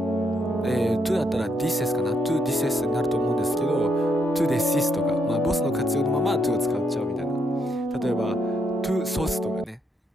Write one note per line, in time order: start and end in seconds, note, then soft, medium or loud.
0.00 1.39 F#2 soft
0.00 1.39 A3 medium
0.00 1.09 C#4 medium
0.05 0.43 A3 soft
0.41 0.78 G#3 soft
0.77 1.44 A3 soft
1.43 3.51 B2 soft
1.43 2.16 B3 medium
1.43 5.52 D4 medium
1.43 2.51 F#4 medium
2.14 2.52 D4 soft
2.49 2.84 E4 medium
2.49 2.84 G#4 medium
2.83 3.54 F#4 medium
2.83 3.52 A4 medium
3.53 5.65 E3 soft
3.53 4.26 G#4 medium
3.53 4.57 B4 medium
4.24 4.64 E4 soft
4.58 4.97 C#5 medium
4.63 4.95 D4 soft
4.95 5.36 C#4 soft
4.95 5.70 D5 medium
5.34 5.70 B3 soft
5.69 6.43 A2 soft
5.69 6.04 C#4 soft
5.69 6.41 C#4 soft
5.69 6.78 F#4 medium
6.05 6.46 E4 medium
6.39 7.20 B2 soft
6.39 7.19 D4 soft
6.44 6.92 D4 soft
6.77 7.17 G#4 medium
7.15 7.71 C#3 soft
7.15 8.54 B3 soft
7.15 7.61 C#4 soft
7.15 7.70 F4 soft
7.60 8.02 B3 soft
7.99 9.64 F#3 soft
7.99 9.64 A3 soft
7.99 8.87 F4 medium
8.86 9.64 A3 soft
8.86 9.64 F#4 soft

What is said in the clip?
えー、 tú だったら dices かな？tú dices になると思うんですけど、tú decís とか、まあ、 vos の活用のまま tú を使っちゃうみたいな。例えば、tú sos とかね。